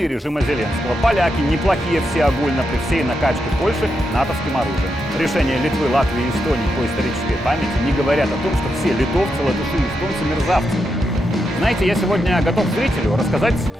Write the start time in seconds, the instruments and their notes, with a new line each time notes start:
0.41 distorted electric guitar A#2 F3 A#3, kick, floor tom
0.56 distorted electric guitar A#2 F3 A#3, floor tom
0.72 distorted electric guitar A#2 F3 A#3, floor tom
0.87 distorted electric guitar A#2 F3 A#3, floor tom
1.02 distorted electric guitar A#2 F3 A#3, kick, floor tom
1.19 distorted electric guitar A#2 F3 A#3, floor tom
1.34 distorted electric guitar A#2 F3 A#3, floor tom
1.50 distorted electric guitar A#2 F3 A#3, kick, floor tom
1.65 distorted electric guitar A#2 F3 A#3, kick, floor tom
1.80 distorted electric guitar A#2 F3 A#3, floor tom
1.95 distorted electric guitar A#2 F3 A#3, floor tom
2.12 distorted electric guitar A#2 F3 A#3, floor tom
2.28 distorted electric guitar A#2 F3 A#3, kick, floor tom
2.43 distorted electric guitar A#2 F3 A#3, floor tom
2.58 distorted electric guitar A#2 F3 A#3, floor tom
2.74 distorted electric guitar A#2 F3 A#3, kick, floor tom
2.89 distorted electric guitar D#2 A#2 D#3, kick, floor tom
3.05 distorted electric guitar D#2 A#2 D#3, floor tom
3.20 distorted electric guitar D#2 A#2 D#3, floor tom
3.36 distorted electric guitar D#2 A#2 D#3, floor tom
3.52 distorted electric guitar D#2 A#2 D#3, kick, floor tom
3.68 distorted electric guitar D#2 A#2 D#3, floor tom
3.83 distorted electric guitar D#2 A#2 D#3, floor tom
4.00 distorted electric guitar D#2 A#2 D#3, kick, floor tom
4.15 distorted electric guitar C#3 G#3 C#4, kick, floor tom
4.30 distorted electric guitar C#3 G#3 C#4, floor tom
4.46 distorted electric guitar C#3 G#3 C#4, floor tom
4.61 distorted electric guitar C#3 G#3 C#4, floor tom
4.77 distorted electric guitar C#3 G#3 C#4, kick, floor tom
4.94 distorted electric guitar C#3 G#3 C#4, floor tom
5.09 distorted electric guitar C#3 G#3 C#4, snare
5.24 distorted electric guitar C#3 G#3 C#4, snare
5.39 distorted electric guitar A#2 F3 A#3, kick, floor tom, crash
5.55 distorted electric guitar A#2 F3 A#3, floor tom
5.71 distorted electric guitar A#2 F3 A#3, snare, floor tom
5.86 distorted electric guitar A#2 F3 A#3, floor tom
6.02 distorted electric guitar A#2 F3 A#3, kick, floor tom
6.18 distorted electric guitar A#2 F3 A#3, floor tom
6.33 distorted electric guitar A#2 F3 A#3, snare, floor tom
6.50 distorted electric guitar A#2 F3 A#3, kick, floor tom
6.66 distorted electric guitar A#2 F3 A#3, kick, floor tom
6.82 distorted electric guitar A#2 F3 A#3, floor tom
6.98 distorted electric guitar A#2 F3 A#3, snare, floor tom
7.14 distorted electric guitar A#2 F3 A#3, floor tom
7.29 distorted electric guitar A#2 F3 A#3, kick, floor tom
7.45 distorted electric guitar A#2 F3 A#3, floor tom
7.60 distorted electric guitar A#2 F3 A#3, snare, floor tom
7.76 distorted electric guitar A#2 F3 A#3, kick, floor tom
7.91 distorted electric guitar D#2 A#2 D#3, kick, floor tom
8.06 distorted electric guitar D#2 A#2 D#3, floor tom
8.21 distorted electric guitar D#2 A#2 D#3, snare, floor tom
8.38 distorted electric guitar D#2 A#2 D#3, floor tom
8.53 distorted electric guitar D#2 A#2 D#3, kick, floor tom
8.68 distorted electric guitar D#2 A#2 D#3, floor tom
8.84 distorted electric guitar D#2 A#2 D#3, snare, floor tom
8.99 distorted electric guitar D#2 A#2 D#3, kick, floor tom
9.15 distorted electric guitar C#3 G#3 C#4, kick, floor tom
9.30 distorted electric guitar C#3 G#3 C#4, floor tom
9.46 distorted electric guitar C#3 G#3 C#4, snare, floor tom
9.61 distorted electric guitar C#3 G#3 C#4, floor tom
9.77 distorted electric guitar C#3 G#3 C#4, kick, floor tom
9.93 distorted electric guitar C#3 G#3 C#4, floor tom
10.08 distorted electric guitar C#3 G#3 C#4, snare
10.25 distorted electric guitar C#3 G#3 C#4, floor tom
10.39 picked electric bass A#1, distorted electric guitar A#2 F3 A#3, kick, crash
10.55 picked electric bass A#1, distorted electric guitar A#2 F3, kick
10.68 picked electric bass A#1, distorted electric guitar A#2 F3, snare, open hi-hat
10.85 picked electric bass F2, distorted electric guitar A#2 F3
11.01 picked electric bass A#1, distorted electric guitar A#2 F3, kick, open hi-hat
11.17 picked electric bass G#1, distorted electric guitar A#2 F3, kick
11.32 picked electric bass F2, distorted electric guitar A#2 F3, snare, open hi-hat
11.47 picked electric bass A#1, distorted electric guitar A#2 F3 A#3
11.63 picked electric bass A#1, distorted electric guitar A#2 F3 A#3, kick, open hi-hat
11.79 distorted electric guitar A#2 F3, kick
11.94 picked electric bass A#1, distorted electric guitar A#2 F3, snare, open hi-hat
12.09 picked electric bass A#1, distorted electric guitar A#2 F3
12.25 picked electric bass A#1, distorted electric guitar A#2 F3, kick, open hi-hat
12.41 picked electric bass A#1, distorted electric guitar A#2 F3, kick
12.56 picked electric bass A#1, distorted electric guitar A#2 F3, snare, open hi-hat
12.73 picked electric bass D2, distorted electric guitar A#2 F3 A#3
12.87 picked electric bass D#1, distorted electric guitar D#2 A#2 D#3, kick, open hi-hat
13.04 picked electric bass D#1, distorted electric guitar D#2 A#2, kick
13.19 picked electric bass D#1, distorted electric guitar D#2 A#2, snare, open hi-hat
13.34 picked electric bass A#1, distorted electric guitar D#2 A#2
13.49 picked electric bass D#1, distorted electric guitar D#2 A#2, kick, open hi-hat
13.66 picked electric bass C2, distorted electric guitar D#2 A#2, kick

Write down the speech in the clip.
и режима Зеленского. Поляки неплохие все огульно при всей накачке Польши натовским оружием. Решения Литвы, Латвии и Эстонии по исторической памяти не говорят о том, что все литовцы, латыши и эстонцы мерзавцы. Знаете, я сегодня готов зрителю рассказать,